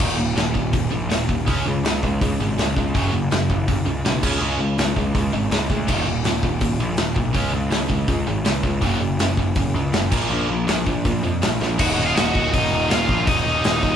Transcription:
0.00 D#1 D#2 A#2 D#3
0.17 D#1 D#2 A#2
0.35 D#1 D#2 A#2, snare, open hi-hat
0.54 D#1 D#2 A#2, kick
0.73 D#1 D#2 A#2, kick, open hi-hat
0.91 A#1 D#2 A#2
1.09 D#1 D#2 A#2, snare, open hi-hat
1.29 D#1 D#2 A#2, kick
1.46 C#2 C#3 G#3 C#4, kick, open hi-hat
1.66 C#2 C#3 G#3
1.84 C#2 C#3 G#3, snare, open hi-hat
2.03 C#2 C#3 G#3, kick
2.21 C#2 C#3 G#3, kick, open hi-hat
2.40 G#1 C#3 G#3
2.58 C#2 C#3 G#3, snare, open hi-hat
2.76 C#2 C#3 G#3, kick
2.94 F#1 F#2 C#3 F#3, kick, open hi-hat
3.12 F#1 F#2 C#3
3.30 F#1 F#2 C#3, snare, open hi-hat
3.50 F#1 F#2 C#3, kick
3.68 F#1 F#2 C#3, kick, open hi-hat
3.85 C#2 F#2 C#3
4.05 B1 F#2 C#3, snare, open hi-hat
4.23 C#2 C#3 G#3 C#4, kick, crash
4.41 C#2 C#3 G#3 C#4
4.59 C#2 C#3 G#3
4.78 C#2 C#3 G#3, snare, open hi-hat
4.96 C#2 C#3 G#3, kick
5.15 C#2 C#3 G#3, kick, open hi-hat
5.33 G#1 C#3 G#3
5.51 C#2 C#3 G#3, snare, open hi-hat
5.70 D2 C#3 G#3, kick
5.87 D#1 D#2 A#2 D#3, kick, crash
6.06 D#1 D#2 A#2
6.24 D#1 D#2 A#2, snare, open hi-hat
6.43 D#1 D#2 A#2, kick
6.61 D#1 D#2 A#2, kick, open hi-hat
6.80 A#1 D#2 A#2
6.97 D#1 D#2 A#2, snare, open hi-hat
7.16 B1 D#2 A#2, kick
7.34 C#2 C#3 G#3 C#4, kick, open hi-hat
7.53 C#2 C#3 G#3
7.70 C#2 C#3 G#3, snare, open hi-hat
7.89 C#2 C#3 G#3, kick
8.08 C#2 C#3 G#3, kick, open hi-hat
8.27 G#1 C#3 G#3
8.45 C#2 C#3 G#3, snare, open hi-hat
8.63 C#2 C#3 G#3, kick
8.81 F#1 F#2 C#3 F#3, kick, open hi-hat
9.01 F#1 F#2 C#3
9.19 F#1 F#2 C#3, snare, open hi-hat
9.37 F#1 F#2 C#3, kick
9.55 F#1 F#2 C#3, kick, open hi-hat
9.74 C#2 F#2 C#3
9.92 F#1 F#2 C#3, snare, open hi-hat
10.11 A#1 A#2 F3 A#3, kick, crash
10.30 A#1 A#2 F3 A#3
10.49 A#1 A#2 F3
10.67 A#1 A#2 F3, snare, open hi-hat
10.86 A#1 A#2 F3, kick
11.05 A#1 A#2 F3, kick, open hi-hat
11.23 F2 A#2 F3
11.42 A#1 A#2 F3, snare, open hi-hat
11.60 A#1 A#2 F3, snare
11.79 D#1 D#2 A#2 D#3 F#3 A#3 D#4 F#4 F#5, kick, crash
11.97 D#1
12.06 F4 F5
12.16 D#1 F#4 F#5, snare, open hi-hat
12.35 D#1, kick
12.53 D#1 D#4 D#5, kick, open hi-hat
12.71 D#1
12.89 D#1 F4 F5, snare, open hi-hat
13.09 A#1, kick
13.27 D#1 D#2 A#2 D#3 F#3 A#3 D#4 D#5, kick, open hi-hat
13.46 D#1
13.64 D#1, snare, open hi-hat
13.83 D#1, kick

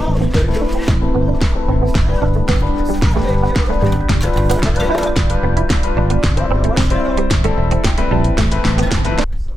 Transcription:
Already playing: A3 C4 E4 B4 A5 B5
0.07 A1, muted clean electric guitar stroke
0.21 B3
0.34 G1, muted clean electric guitar stroke, kick, snare
0.47 A3 C4 E4 B4
0.61 D4
0.74 C4
0.88 A1, muted clean electric guitar stroke, kick, snare
1.01 A3 C4 E4 B4
1.15 G1 B3
1.28 D4
1.41 muted clean electric guitar stroke, kick, snare
1.55 A3 C4 E4 B4
1.68 G#1 C4
1.82 B3
1.95 G1 D4 B4 G5 B5, kick, snare
2.08 G3 B3 D4 B4, muted clean electric guitar stroke
2.22 G1 D4
2.35 A3
2.49 G1 B3, kick, snare
2.62 G3 B3 D4 B4, muted clean electric guitar stroke
2.89 G3
3.02 A1, kick, snare
3.15 G3 A3 B3 D4 G4
3.29 G1, muted clean electric guitar stroke
3.42 B3
3.56 muted clean electric guitar stroke, kick, snare
3.69 G3 A3 B3 D4 B4
3.82 G#1 G3
4.09 G1 G3 F4 D5, kick, snare, closed hi-hat
4.22 G3 D4 F4 B4, closed hi-hat
4.36 G1, muted clean electric guitar stroke
4.50 B3, closed hi-hat
4.63 F1, muted clean electric guitar stroke, kick, snare, closed hi-hat
4.76 G3 D4 F4 B4, closed hi-hat
4.90 E4
5.03 D4, closed hi-hat
5.16 G1, muted clean electric guitar stroke, kick, snare, closed hi-hat
5.30 G3 D4 F4 B4, closed hi-hat
5.43 F1 B3
5.57 E4, closed hi-hat
5.70 muted clean electric guitar stroke, kick, snare, closed hi-hat
5.83 G3 D4 F4 B4, closed hi-hat
5.97 G#1 D4
6.10 B3, closed hi-hat
6.24 G1 C4 E4, kick, snare, closed hi-hat
6.37 G3 C4 E4 C5, muted clean electric guitar stroke, closed hi-hat
6.50 G1 C4
6.64 A3, closed hi-hat
6.77 E1 C4, kick, snare, closed hi-hat
6.90 G3 C4 E4 C5, muted clean electric guitar stroke, closed hi-hat
7.17 G3, closed hi-hat
7.31 G1, kick, snare, closed hi-hat
7.44 G3 A3 C4 E4 A4, closed hi-hat
7.58 E1 E5, muted clean electric guitar stroke
7.71 C4, closed hi-hat
7.84 G5, muted clean electric guitar stroke, kick, snare, closed hi-hat
7.98 G3 A3 C4 E4 B4, closed hi-hat
8.11 A#1 G3 A5
8.24 closed hi-hat
8.38 A1 A3 A5 B5, kick, snare, closed hi-hat, riser, shaker
8.51 A3 C4 E4 B4, closed hi-hat, shaker
8.65 A1, muted clean electric guitar stroke, snare, shaker
8.78 B3, closed hi-hat, shaker
8.91 G1, muted clean electric guitar stroke, kick, snare, closed hi-hat, shaker
9.05 A3 C4 E4 B4, closed hi-hat, shaker
9.18 D4, snare, shaker

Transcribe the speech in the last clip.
on. You better come get. Come on. Look, you're missing out. You're missing out, Baby Yoda. You better hurry up. Just knocked on my shit over. It's